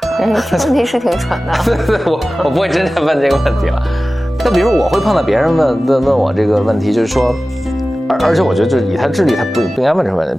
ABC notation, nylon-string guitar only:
X:1
M:9/8
L:1/8
Q:3/8=37
K:Em
V:1 name="Nylon-string guitar"
E, [EGB] B,, [EGB] E, [EGB] B,, [EGB] [EGB] | C, [CEG] G, [CEG] C, [CEG] G, [CEG] [CEG] |]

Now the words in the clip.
嗯，问题是挺蠢的。对 对，我我不会真正问这个问题了。但比如说，我会碰到别人问问问我这个问题，就是说，而而且我觉得，就是以他智力，他不不应该问这个问题。